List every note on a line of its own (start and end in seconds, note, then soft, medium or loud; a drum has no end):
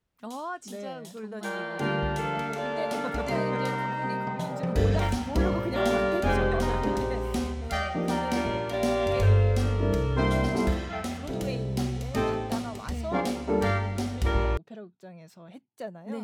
0.30 closed hi-hat soft
0.67 closed hi-hat medium
1.05 closed hi-hat soft
1.43 1.77 F4 medium
1.43 1.77 A#4 medium
1.43 1.77 D5 medium
1.43 1.77 G5 medium
1.43 closed hi-hat medium
1.79 3.27 D2 soft
1.79 3.27 D3 soft
1.79 3.26 G3 soft
1.79 3.28 A#3 soft
1.79 3.27 D4 medium
1.79 2.14 F4 medium
1.79 3.28 F4 soft
1.79 3.28 G4 medium
1.79 2.14 A#4 medium
1.79 2.13 D5 medium
1.79 3.27 F5 medium
1.79 3.26 G5 medium
1.79 2.14 G5 medium
1.79 3.27 A5 medium
1.79 ride soft
2.03 kick soft
2.16 2.51 D4 medium
2.16 2.51 A4 medium
2.16 2.50 A#4 medium
2.16 2.51 F5 medium
2.16 hi-hat pedal soft
2.16 ride medium
2.39 ride soft
2.53 2.90 A#3 medium
2.53 2.91 F4 medium
2.53 2.91 A4 medium
2.53 2.91 D5 medium
2.53 ride soft
2.91 3.15 D4 medium
2.91 3.14 A4 medium
2.91 3.15 A#4 medium
2.91 3.15 F5 medium
2.91 cross-stick medium
2.91 snare soft
2.91 hi-hat pedal medium
2.91 ride medium
3.14 3.28 A#3 medium
3.14 3.29 F4 medium
3.14 3.28 A4 medium
3.14 3.28 D5 medium
3.14 kick soft
3.14 ride soft
3.26 4.75 C3 soft
3.26 4.00 G3 soft
3.26 4.76 D#4 soft
3.26 3.52 G4 medium
3.26 4.76 C5 medium
3.26 3.52 C5 medium
3.26 4.50 D5 soft
3.26 4.00 D#5 medium
3.26 4.00 G5 medium
3.26 4.75 A#5 medium
3.26 ride medium
3.30 3.52 A#3 medium
3.30 3.52 D#4 medium
3.30 4.77 A#4 medium
3.54 3.89 G3 medium
3.54 3.90 C4 medium
3.54 3.89 D#4 medium
3.54 3.89 A#4 medium
3.65 hi-hat pedal soft
3.65 ride medium
4.01 4.72 G3 soft
4.01 4.73 A#3 soft
4.01 4.76 C4 soft
4.01 4.75 D#5 medium
4.01 4.75 G5 medium
4.01 mid tom soft
4.05 4.77 G4 soft
4.27 4.45 G5 soft
4.27 mid tom medium
4.39 4.61 D#5 soft
4.39 hi-hat pedal medium
4.39 high tom medium
4.51 4.70 D5 soft
4.62 4.81 C5 soft
4.62 high tom medium
4.74 5.10 G1 medium
4.74 4.96 G3 soft
4.74 4.96 A#3 medium
4.74 4.96 D4 soft
4.74 4.96 F4 soft
4.74 4.97 A4 medium
4.74 kick medium
4.74 crash medium
4.98 5.07 D5 medium
4.98 5.08 F5 medium
4.98 5.08 G5 medium
4.98 5.08 A#5 medium
4.98 ride soft
5.12 5.47 D2 medium
5.12 snare medium
5.12 hi-hat pedal medium
5.12 ride medium
5.35 5.47 G3 medium
5.35 5.71 G3 medium
5.35 5.47 A#3 medium
5.35 5.48 D4 medium
5.35 5.71 D4 medium
5.35 5.48 F4 medium
5.35 5.71 F4 medium
5.35 5.71 A#4 medium
5.35 5.48 C5 medium
5.35 kick medium
5.35 ride medium
5.49 6.06 A#1 medium
5.74 6.21 A#3 medium
5.74 6.21 F4 loud
5.74 6.20 G4 medium
5.74 6.21 D5 loud
5.85 6.08 G3 soft
5.85 6.08 A#3 soft
5.85 6.08 D4 soft
5.85 6.08 F4 soft
5.85 6.08 A4 soft
5.85 snare medium
5.85 hi-hat pedal medium
5.85 ride medium
6.22 6.80 F1 medium
6.22 6.44 G#3 medium
6.22 6.44 C4 medium
6.22 6.45 D#4 soft
6.22 6.45 F4 medium
6.22 6.45 G4 medium
6.22 6.38 D#5 medium
6.22 6.38 F5 medium
6.22 6.38 G5 medium
6.22 6.38 G#5 medium
6.22 ride medium
6.26 6.59 G#3 medium
6.26 6.59 D#4 medium
6.26 6.59 G4 medium
6.26 6.59 C5 loud
6.59 7.55 G#3 medium
6.59 6.96 D#4 medium
6.59 7.55 G4 medium
6.59 7.55 C5 medium
6.59 6.97 D#5 medium
6.59 6.97 F5 medium
6.59 6.97 G5 medium
6.59 6.97 A#5 medium
6.59 snare medium
6.59 hi-hat pedal soft
6.59 ride medium
6.83 6.96 A1 medium
6.83 6.96 G#3 medium
6.83 6.96 C4 soft
6.83 6.96 D4 soft
6.83 6.96 F4 soft
6.83 6.97 G4 soft
6.83 ride soft
6.96 7.31 A#1 medium
6.96 ride medium
7.34 7.69 D2 medium
7.34 snare medium
7.34 hi-hat pedal medium
7.34 ride medium
7.70 8.41 D#2 medium
7.70 7.87 D5 medium
7.70 7.87 D#5 medium
7.70 7.87 F5 medium
7.70 7.87 G5 loud
7.70 ride medium
7.94 8.07 F3 medium
7.94 8.07 A#3 soft
7.94 8.07 D4 soft
7.94 8.07 D#4 medium
7.94 8.07 G4 medium
8.08 8.64 D5 medium
8.08 8.64 F5 medium
8.08 8.64 G5 medium
8.08 8.64 A#5 medium
8.08 snare medium
8.08 hi-hat pedal medium
8.08 ride medium
8.31 8.67 G3 medium
8.31 8.67 D4 medium
8.31 8.67 F4 medium
8.31 8.67 A#4 medium
8.31 snare medium
8.31 ride medium
8.45 9.01 A#1 medium
8.69 9.19 A#3 loud
8.69 9.19 F4 medium
8.69 9.20 G4 loud
8.69 9.20 D5 loud
8.69 ride soft
8.83 snare medium
8.83 hi-hat pedal medium
8.83 ride medium
9.06 9.18 F#1 medium
9.06 ride soft
9.19 9.89 G1 medium
9.19 9.57 A#3 medium
9.19 9.57 F4 medium
9.19 9.57 A4 medium
9.19 9.57 C5 medium
9.19 ride medium
9.56 9.92 F3 medium
9.56 10.51 D4 medium
9.56 10.51 A4 medium
9.56 10.51 A#4 medium
9.56 snare medium
9.56 hi-hat pedal soft
9.56 ride medium
9.79 9.91 G3 medium
9.79 9.91 C4 soft
9.79 9.91 D4 soft
9.79 9.92 E4 medium
9.79 9.92 A#4 medium
9.92 10.49 C2 medium
9.92 ride medium
10.16 10.51 G3 medium
10.16 10.51 A#3 medium
10.16 10.51 C4 medium
10.16 10.51 D4 medium
10.16 10.51 E4 medium
10.16 10.64 C5 medium
10.16 10.64 E5 medium
10.16 10.64 G5 medium
10.16 10.64 C6 medium
10.30 hi-hat pedal medium
10.43 snare medium
10.53 10.65 G3 medium
10.53 10.66 C4 medium
10.53 10.66 E4 medium
10.53 10.66 F4 medium
10.53 10.66 A4 medium
10.53 muted upright bass stroke soft
10.53 snare medium
10.67 11.23 F2 medium
10.67 kick medium
10.67 crash medium
10.90 10.99 A4 medium
10.90 10.99 E5 medium
10.90 10.99 F5 medium
10.90 10.99 G5 medium
11.04 snare medium
11.04 hi-hat pedal medium
11.04 ride medium
11.27 11.40 C3 medium
11.27 11.75 G3 soft
11.27 11.75 C4 soft
11.27 11.76 E4 soft
11.27 11.75 F4 soft
11.27 11.76 A4 soft
11.27 ride soft
11.40 12.10 C2 medium
11.40 ride medium
11.77 snare medium
11.77 hi-hat pedal soft
11.77 ride medium
12.01 ride soft
12.14 12.70 A1 medium
12.14 12.35 A3 medium
12.14 12.35 C4 medium
12.14 12.36 D#4 medium
12.14 12.36 G4 medium
12.14 12.30 A4 medium
12.14 12.36 A4 medium
12.14 12.31 C5 medium
12.14 12.30 D#5 medium
12.14 12.30 G5 medium
12.14 ride medium
12.51 snare medium
12.51 hi-hat pedal soft
12.51 ride medium
12.74 muted upright bass stroke soft
12.74 ride soft
12.87 13.58 D2 medium
12.87 ride medium
13.11 13.23 F#3 medium
13.11 13.24 C4 medium
13.11 13.23 D4 medium
13.11 13.24 F4 medium
13.11 13.24 G#4 medium
13.11 13.21 A#4 medium
13.11 13.21 C5 medium
13.11 13.21 D5 medium
13.11 13.20 F5 medium
13.25 snare medium
13.25 hi-hat pedal medium
13.25 ride medium
13.47 13.60 G3 medium
13.47 13.60 A#3 medium
13.47 13.61 D4 medium
13.47 13.60 F4 medium
13.47 13.61 A4 medium
13.61 14.31 G1 medium
13.61 13.77 G4 medium
13.61 13.77 A#4 medium
13.61 13.77 D5 medium
13.61 13.77 F5 loud
13.61 ride medium
13.98 snare medium
13.98 hi-hat pedal soft
13.98 ride medium
14.21 14.57 G3 medium
14.21 14.57 D4 medium
14.21 14.57 F4 medium
14.21 14.57 A#4 medium
14.21 kick medium
14.21 ride medium
14.34 14.57 A#1 medium